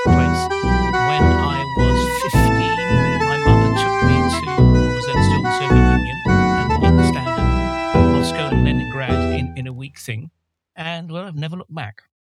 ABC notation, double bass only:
X:1
M:4/4
L:1/8
Q:1/4=107
K:Em
V:1 name="Double bass" clef=bass
E,, z B,,, z E,, z B,,, z | A,,, z E,,, z A,,, z E,,, z | B,,, z F,,, z B,,, z F,,, D,, | E,, z B,,, z E,, z B,,, z |
E,, z6 z |]